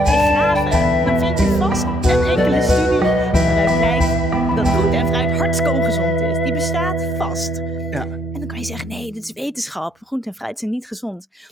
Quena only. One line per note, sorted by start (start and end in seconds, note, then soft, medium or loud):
0.06 0.52 D5 medium
0.55 0.61 D5 medium
0.71 1.66 B4 medium
2.03 2.37 F#4 medium
2.35 2.54 A4 medium
2.52 2.70 B4 medium
2.68 3.02 F#4 medium
3.01 3.33 B4 medium
3.34 4.28 B4 medium
4.64 8.03 B4 medium